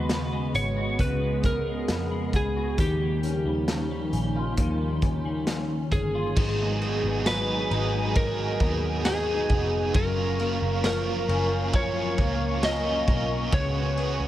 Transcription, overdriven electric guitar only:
6.36 G#2 D#3 F#3 B3 D#4 G#4
6.81 F#3 B3 D#4 G#4
7.25 F#3 B3 D#4 G#4
7.70 F#3 B3 D#4 G#4
8.15 G#2 D#3 F#3 B3 D#4 G#4
8.60 F#3 B3 D#4 G#4
9.04 F#3 B3 D#4 G#4
9.49 F#3 B3 D#4 G#4
9.94 F#3 C#4 F4 A#4
10.39 C#4 F4 A#4
10.83 F#3 C#4 F4 A#4
11.28 C#4 F4 A#4
11.73 F#3 C#4 F4 A#4
12.17 C#4 F4 A#4
12.62 F#3 C#4 F4 A#4
13.06 C#4 F4 A#4
13.52 C#3 G#3 B3 F#4 G#4
13.96 B3 F#4 G#4

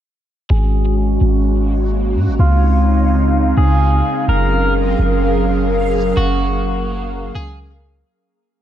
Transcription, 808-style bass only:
0.50 G#1
1.21 G#1
2.16 G#2
2.28 G#1
2.39 C#2
3.58 C#2
4.28 F#1
4.99 F#1
6.17 F#1
7.35 C#2

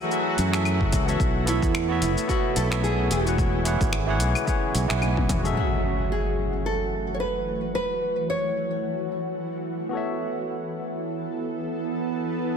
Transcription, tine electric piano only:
0.09 F#3 F#4 G#4 A4
0.13 E5
0.52 F#3 F#4 G#4 A4 E5
1.06 B3 F#4 A4 C#5
1.10 E5
1.46 B3 F#4 A4 C#5
1.50 E5
1.88 B3 F#4 A4 C#5 E5
2.27 B3 F#4 A4 C#5 E5
2.70 B3 F#4 A4 C#5 E5
3.25 E3 E4 G#4 C#5 F#5
3.64 E3 E4 G#4 C#5
3.68 F#5
4.06 E3 E4 G#4 C#5 F#5
4.45 E3 E4 G#4 C#5 F#5
4.88 E3 E4 G#4 C#5 F#5
5.43 F#3 F#4 G#4 A4 E5
5.53 F#3 F#4 G#5
5.58 A3 E5
9.89 B3 F#4 A4
9.95 C#5 E5

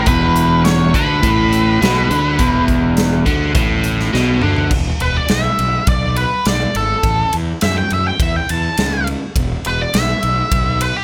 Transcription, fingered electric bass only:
0.07 E1
0.94 D2
1.23 A1
1.82 B1
2.11 D2
2.40 E1
3.26 D2
3.56 A1
4.14 B1
4.43 D2
4.71 E1
5.01 E1
5.30 B1
5.59 B1
5.87 B1
6.46 B1
6.75 G#1
7.03 A1
7.34 E2
7.63 F#2
7.92 F#2
8.20 E2
8.50 E2
8.78 C#2
9.36 E1
9.66 E1
9.94 B1
10.23 B1
10.52 B1

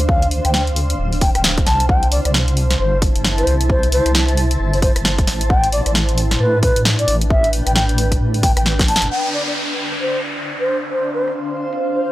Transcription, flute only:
0.09 F5
0.45 G5
0.54 G5
1.21 G5
1.35 G5
1.67 A5
1.89 G5
2.12 D5
2.25 D5
2.79 C5
3.38 C5
3.70 C5
3.92 C5
4.73 C5
4.82 C5
5.50 G5
5.73 D5
5.86 D5
6.40 B4
6.63 B4
6.99 D5
7.30 E5
7.67 G5
7.75 G5
8.43 G5
8.57 G5
8.88 A5
9.11 G5
9.34 D5
9.47 D5
10.01 C5
10.60 C5
10.91 C5
11.14 C5
11.95 C5
12.04 C5

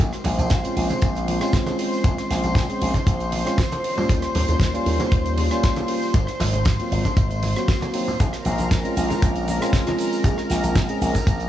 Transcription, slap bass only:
0.00 A#1
0.25 A#1
0.38 A#1
0.51 A#1
0.76 A#1
1.02 A#1
2.04 A#1
2.30 A#1
2.44 A#1
2.55 A#1
2.81 A#1
3.07 A#1
4.09 D#2
4.35 D#2
4.49 D#2
4.60 D#2
4.86 D#2
5.12 D#2
6.14 G#1
6.40 G#1
6.54 G#1
6.66 G#1
6.92 G#1
7.17 G#1
8.20 A#1
8.45 A#1
8.59 A#1
8.71 A#1
8.97 A#1
9.22 A#1
10.24 A#1
10.50 A#1
10.64 A#1
10.76 A#1
11.01 A#1
11.27 A#1

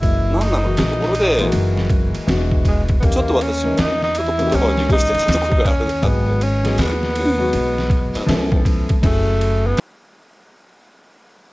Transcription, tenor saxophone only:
Already playing: E4
0.42 D#4
2.68 G#3
2.99 B3
3.05 A#3
3.43 C#4
3.80 D#4
4.03 D#4
4.17 E4
4.54 C#4
4.92 D#4
5.67 C#4
6.06 B3
6.43 C#4
6.81 B3
9.06 A3
9.67 B3

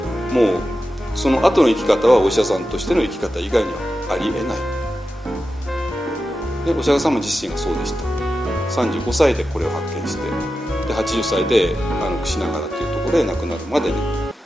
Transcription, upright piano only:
0.03 F3 A#3 D#4 G#4 C5
0.46 G#3 C#4 G4 C5 D#5
1.36 G3 C4 F4 A#4 C#5
1.78 D#3 G#3 C#4 G4 A#4
2.05 C3 G3 F4 A#4 C#5
2.87 D#3 G#3 C#4 G4 A#4
4.19 D3 G3 C4 F4 A4
5.25 D3 G3 C4 F4 A4
6.06 E3 D4 G4 A4 A#4
6.86 D3 G#3 B3 C#4 F4
7.75 D#3 G#3 C#4 F#4 B4
8.45 F#3 B3 E4 A4 D#5
8.82 D#3 G#3 C#4 F#4 B4
10.04 D#3 G#3 C#4 F#4 B4
10.31 D#3 G#3 C#4 F#4 C#5
11.11 E3 A3 D#4 G#4 C#5
11.36 D#3 G#3 C#4 F#4 B4
11.90 D#3 G#3 C#4 F#4 A#4
12.44 D#3 G#3 C#4 F#4 C#5
13.08 F#3 C4 F4 A#4 C#5
13.76 D#3 G#3 C#4 F#4 A#4

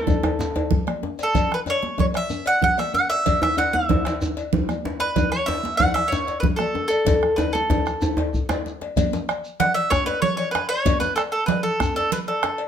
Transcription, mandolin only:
Already playing: A4
1.23 A4
1.54 B4
1.70 C#5
2.00 C#5
2.17 E5
2.47 F#5
2.64 F#5
2.79 E5
2.94 F#5
3.10 E5
3.43 E5
3.58 F#5
3.73 E5
5.00 B4
5.32 C#5
5.46 E5
5.77 F#5
5.94 E5
6.08 C#5
6.40 B4
6.56 A4
6.88 A4
7.36 B4
7.53 A4
9.60 F#5
9.74 E5
9.90 C#5
10.06 B4
10.22 C#5
10.37 C#5
10.51 B4
10.69 C#5
11.00 B4
11.16 A4
11.32 A4
11.46 B4
11.63 A4
11.96 A4
12.13 B4
12.28 A4

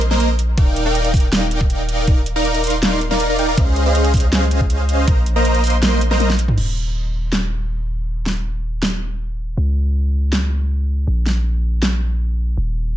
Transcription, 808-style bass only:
Already playing: A#1
0.58 D#1
3.58 C#2
5.08 A#1
6.58 D#1
9.57 C#2
11.07 A#1
12.57 D#1

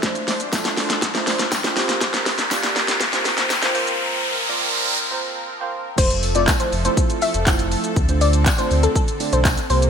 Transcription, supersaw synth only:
Already playing: F3
0.03 D4 C5
1.77 C4 A#4
3.75 F3
5.98 F3 A3 A4
7.97 D3 C4
9.70 C3 A#3

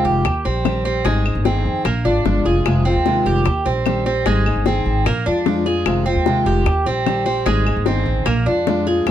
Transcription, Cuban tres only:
0.05 G4
0.45 C4
0.85 C4
1.05 G#3
1.45 C4
1.85 A#3
2.05 D4
2.45 G#4
2.85 C4
3.26 G4
3.66 C4
4.06 C4
4.26 G#3
4.66 C4
5.06 A#3
5.26 D4
5.66 G#4
6.06 C4
6.46 G4
6.86 C4
7.26 C4
7.46 G#3
7.86 C4
8.26 A#3
8.46 D4
8.87 G#4

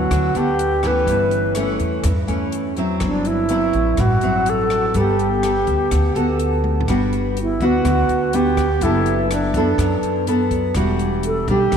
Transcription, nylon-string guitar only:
Already playing: F#3 B3 D4
0.11 D3
0.36 B3 D4
0.83 E3 A3 C#4
1.07 G2
1.56 E3 A3 C#4
2.04 G2
2.27 E3 A3 C#4
2.77 F#3 C4 E4
3.02 G2
3.50 F#3 C4 E4
3.99 G2
4.23 F#3 C4 E4
4.95 G3 B3 A4
5.44 B3 A4
5.91 D3
6.15 B3 F#4 A4
6.89 G3 B3 D4 F#4
7.62 B3 D4 F#4
7.85 D3
8.34 B3 D4
8.83 F#3 B3 D4 A4
9.56 B3 D4 A4
9.80 F#3
10.28 B3 D4 A4
10.76 E3 G3 D4 F#4
11.50 G3 D4

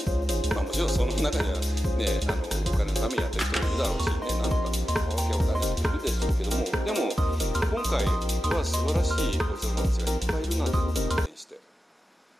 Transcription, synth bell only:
3.62 D#5 C6
4.00 A#5 C#6
4.22 D#5 C6
4.51 D#5 C6
4.88 D#5 C6
5.18 G5 A#5
5.55 D#5 C6
5.85 C6 F6
7.18 C6 D#6
7.55 C6 F6
7.77 C6 D#6
8.07 C6 D#6
8.44 C6 D#6
8.74 D#5 C6
9.11 C6 F6
9.40 C6 D#6
10.74 C6 D#6
11.11 C6 F6

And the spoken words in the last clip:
まあ、もちろんその中には、ね、あのお金のためにやってる人もいるだろうし、ね、何のた、まあ、わけわかんない人もいるでしょうけどもでも今回は素晴らしいお医者さんたちがいっぱいいるなってことを発見して。